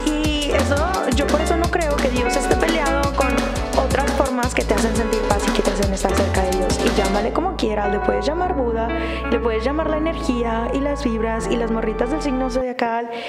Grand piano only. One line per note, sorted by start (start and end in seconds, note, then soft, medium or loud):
0.00 0.22 A3 medium
0.00 0.23 C#4 medium
0.00 0.24 G#4 medium
0.00 0.25 B4 loud
0.49 0.72 A3 medium
0.49 0.74 F4 medium
0.49 0.75 G4 medium
0.49 0.76 D5 loud
0.74 1.17 A3 medium
0.74 1.18 F4 medium
0.74 1.19 G4 medium
0.80 1.20 G5 medium
1.19 1.35 A3 medium
1.19 1.36 F4 medium
1.19 1.36 G4 medium
1.19 1.37 D5 loud
1.37 1.62 A3 medium
1.37 1.63 F4 medium
1.37 1.63 G4 medium
1.37 1.64 F5 loud
1.89 2.13 A3 medium
1.89 2.14 C#4 medium
1.89 2.15 G#4 medium
1.89 2.15 B4 medium
2.15 2.40 A3 medium
2.15 2.41 C#4 medium
2.15 2.41 G#4 medium
2.15 2.42 B4 loud
2.42 2.57 A3 medium
2.42 2.58 C#4 medium
2.42 2.59 G#4 medium
2.42 2.59 B4 medium
2.59 2.84 A3 loud
2.59 2.85 C#4 medium
2.59 2.85 G#4 medium
2.59 2.86 B4 loud
3.29 3.52 B3 loud
3.29 3.54 D4 medium
3.29 3.54 A4 medium
3.29 3.55 C#5 loud
3.53 3.96 B3 medium
3.53 3.98 D4 medium
3.53 3.98 A4 medium
3.59 4.00 E5 medium
3.99 4.24 B3 loud
3.99 4.25 D4 medium
3.99 4.25 A4 medium
3.99 4.26 C#5 loud
4.68 4.93 A3 medium
4.68 4.93 C#4 medium
4.68 4.94 G#4 medium
4.68 4.94 B4 medium
4.94 5.19 A3 loud
4.94 5.20 C#4 medium
4.94 5.20 G#4 medium
4.94 5.21 B4 loud
5.21 5.35 A3 medium
5.21 5.37 C#4 medium
5.21 5.38 G#4 medium
5.21 5.38 B4 medium
5.36 5.80 A3 loud
5.36 5.81 C#4 medium
5.36 5.82 G#4 medium
5.42 5.83 B4 loud
6.08 6.31 A3 loud
6.08 6.33 F4 medium
6.08 6.33 G4 medium
6.08 6.34 D5 loud
6.32 6.76 A3 medium
6.32 6.77 F4 medium
6.32 6.78 G4 medium
6.38 6.79 G5 medium
6.78 6.94 A3 medium
6.78 6.94 F4 medium
6.78 6.95 G4 medium
6.78 6.95 D5 loud
6.95 7.20 A3 medium
6.95 7.21 F4 medium
6.95 7.22 G4 medium
6.95 7.22 F5 loud
7.20 8.41 C#3 medium
7.20 8.42 A3 medium
7.20 8.42 B3 medium
7.25 8.44 G#4 medium
8.42 9.81 D3 medium
8.42 9.82 B3 medium
8.42 9.83 C#4 medium
8.48 9.84 A4 medium
9.81 11.38 C#3 medium
9.81 11.38 A3 medium
9.81 11.39 B3 medium
9.87 11.40 G#4 medium
11.38 12.61 F3 medium
11.38 12.61 A3 medium
11.42 12.61 D4 medium
11.42 12.61 G4 medium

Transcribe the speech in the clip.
Y eso, yo por eso no creo que Dios esté peleado con otras formas que te hacen sentir paz y que te hacen estar cerca de Dios. Y llámale como quieras, le puedes llamar Buda, le puedes llamar la energía y las vibras y las morritas del signo zodiacal